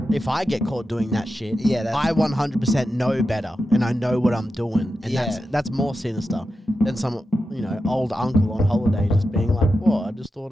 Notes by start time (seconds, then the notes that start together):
0.09 taiko high
0.48 taiko high
0.61 taiko high
0.99 taiko high
1.12 taiko high
1.52 taiko high
1.65 taiko high
2.04 taiko high
2.17 taiko high
2.55 taiko high
2.68 taiko high
3.07 taiko high
3.19 taiko high
3.59 taiko high
3.72 taiko high
4.11 taiko high
4.24 taiko high
4.75 taiko high
5.14 taiko high
5.27 taiko high
5.65 taiko high
5.79 taiko high
6.17 taiko high
6.30 taiko high
6.68 taiko high
6.81 taiko high
7.33 taiko high
7.59 taiko high
7.71 taiko high
7.85 taiko high
8.23 taiko high
8.34 taiko low-mid, taiko high
8.60 taiko low-mid
8.74 taiko high
8.85 taiko low-mid, taiko high
8.98 taiko low-mid
9.10 taiko low-mid
9.24 taiko high
9.36 taiko low-mid, taiko high
9.49 taiko low-mid
9.62 taiko low-mid
9.74 taiko high
9.86 taiko high